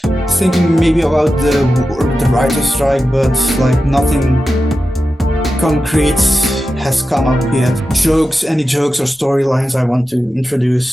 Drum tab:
CC |----------------|----------------|----------------|----------------|
HH |x-x-x-x-x-x-x-x-|x-x-x-x-x-x-x-x-|x-x-x-x-x-x-x-x-|x-x-x-x-x-x-x-x-|
SD |----o-------o---|----o-------o---|----o-------o---|----o-----------|
T1 |----------------|----------------|----------------|------------o---|
T2 |----------------|----------------|----------------|--------------o-|
FT |----------------|----------------|----------------|---------------o|
BD |o-----o---o-----|o-o-------o---o-|o-----o---o-----|o-o-------o-----|

CC |x---------------|
HH |----------------|
SD |----------------|
T1 |----------------|
T2 |----------------|
FT |----------------|
BD |o---------------|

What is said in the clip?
thinking maybe about the the writer's strike, but like nothing concrete has come up yet. Jokes, any jokes or storylines I want to introduce.